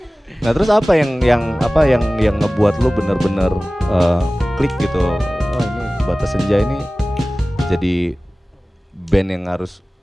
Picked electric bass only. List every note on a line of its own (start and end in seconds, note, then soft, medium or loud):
1.22 1.38 D#2 medium
1.41 1.58 D#2 medium
1.61 1.78 D#2 medium
1.81 2.06 D#2 medium
2.21 2.38 D#2 medium
2.41 2.57 D#2 medium
2.61 2.77 D#2 medium
2.81 2.97 F2 loud
3.01 3.17 F2 medium
3.21 3.37 F2 medium
3.41 3.65 F2 medium
3.81 3.97 F2 loud
4.00 4.17 F2 medium
4.20 4.37 A#1 medium
4.40 4.57 C2 loud
4.60 4.77 C2 medium
4.80 4.97 C2 medium
5.00 5.25 C2 medium
5.40 5.57 C2 medium
5.60 5.77 C2 medium
5.80 5.96 A#1 medium
6.00 6.16 C2 loud
6.20 6.36 C2 medium
6.40 6.56 C2 medium
6.59 6.84 C2 medium
6.99 7.16 C2 medium
7.19 7.35 C2 medium
7.39 7.55 G1 medium
7.59 7.77 F1 medium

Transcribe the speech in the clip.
nah terus apa yang yang apa yang yang ngebuat lu bener-bener eh, klik gitu oh ini batas senja ini jadi band yang harus